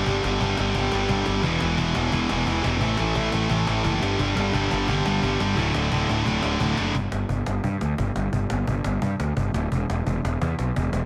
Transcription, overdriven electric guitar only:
\new Staff \with { instrumentName = "Overdriven electric guitar" } { \clef bass \time 4/4 \key g \lydian \tempo 4 = 174 <g, d g>8 <g, d g>8 <g, d g>8 <g, d g>8 <g, d g>8 <g, d g>8 <g, d g>8 <g, d g>8 | <e, b, e>8 <e, b, e>8 <e, b, e>8 <e, b, e>8 <e, b, e>8 <e, b, e>8 <e, b, e>8 <e, b, e>8 | <a, e a>8 <a, e a>8 <a, e a>8 <a, e a>8 <a, e a>8 <a, e a>8 <a, e a>8 <g, d g>8 | <g, d g>8 <g, d g>8 <g, d g>8 <g, d g>8 <g, d g>8 <g, d g>8 <g, d g>8 <g, d g>8 |
<d, a, d>8 <d, a, d>8 <d, a, d>8 <d, a, d>8 <d, a, d>8 <d, a, d>8 <d, a, d>8 <d, a, d>8 | r1 | r1 | r1 | }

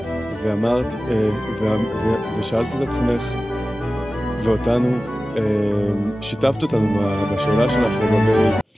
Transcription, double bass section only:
\new Staff \with { instrumentName = "Double bass section" } { \clef bass \time 3/4 \key c \lydian \tempo 4 = 189 e,,4 d,4 b,,8 d,16 r16 | c,4 c,4 c,4 | e,,4 e,,4 e,,4 | \key d \major b,,4 b,,4 b,,4 |
b,,4 b,,4 b,,4 | cis,4 cis,4 cis,4 | a,,4 a,,4 a,,4 | a,,4 d,4 d,4 |
b,,8 g,,8 a,,4 g,,8 fis,,16 r16 | }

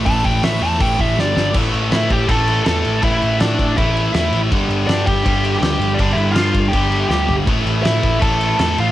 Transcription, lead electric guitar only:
\new Staff \with { instrumentName = "Lead electric guitar" } { \time 4/4 \key g \major \tempo 4 = 162 a''8 g''8 e''8 a''8 g''8 e''8 d''4 | \key g \mixolydian r4 <e' e''>8 <g' g''>8 <a' a''>4 <a' a''>4 | <e' e''>4 <d' d''>4 <e' e''>4 <e' e''>8. r16 | r4 <d' d''>8 <g' g''>4. <g' g''>4 |
<d' d''>8 <e' e''>8 <f' f''>4 <g' g''>4 <g' g''>8. r16 | r4 <e' e''>4 <a' a''>4 <a' a''>8 <f' f''>8 | }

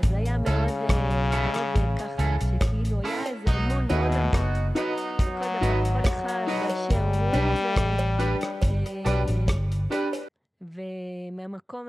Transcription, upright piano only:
\new Staff \with { instrumentName = "Upright piano" } { \time 4/4 \key a \lydian \tempo 4 = 70 r1 | r8 <dis' fis' b' dis''>16 r8. <dis' fis' b' dis''>16 r8. <dis' fis' b' dis''>16 r8. <dis' fis' b' dis''>16 <b' dis''>16 | r8 <d' g' b' d''>16 r8. <d' g' b' d''>16 r8. <d' g' b' d''>16 r8. <d' g' b' d''>16 <b' d''>16 | }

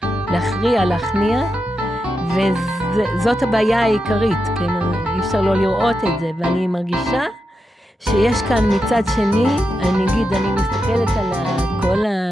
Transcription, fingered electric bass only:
\new Staff \with { instrumentName = "Fingered electric bass" } { \clef bass \time 4/4 \key g \major \tempo 4 = 120 g,,8 g,,4 g,,8 e,,8 g,,8. b,,8. | c,8 c,4 c,8 a,,8 c,8. c,8. | g,,8 g,,4 g,,8 e,,8 g,,8. b,,8. | c,16 r8 c,16 r8. c,16 c,16 r4. r16 |
g,,8. g,,8 d,4~ d,16 g,8. d,16 b,,16 r16 | c,8. c,8 g,4~ g,16 c8. g,16 a,,16 r16 | }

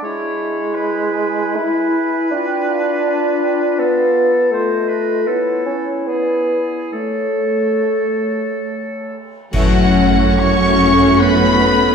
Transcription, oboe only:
\new Staff \with { instrumentName = "Oboe" } { \time 3/4 \key a \major \tempo 4 = 76 cis''4 b'4 b'4~ | b'2 a'4 | c''8 b'8 a'4 gis'4 | a'2~ a'8 r8 |
fis'4 cis''4 b'4 | }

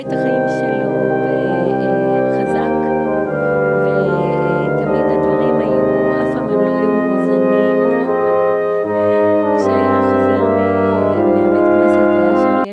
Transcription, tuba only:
\new Staff \with { instrumentName = "Tuba" } { \clef bass \time 4/4 \key c \minor \tempo 4 = 76 c,2. ees,4 | d,2 ees,2 | f,2~ f,8 r8 aes,4 | g,2 aes,2 | }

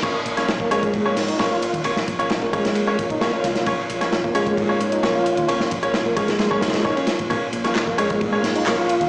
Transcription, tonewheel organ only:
\new Staff \with { instrumentName = "Tonewheel organ" } { \time 4/4 \key bes \minor \tempo 4 = 132 bes16 r4 bes16 aes4 r16 ees'16 bes16 f'8. | bes16 r4 bes16 aes4 r16 ees'16 bes16 f'8. | bes16 r4 bes16 aes4 r16 ees'16 bes16 f'8. | bes16 r4 bes16 aes4 r16 aes16 ees'16 des'16 r8 |
bes16 r4 bes16 aes4 r16 ees'16 bes16 f'8. | }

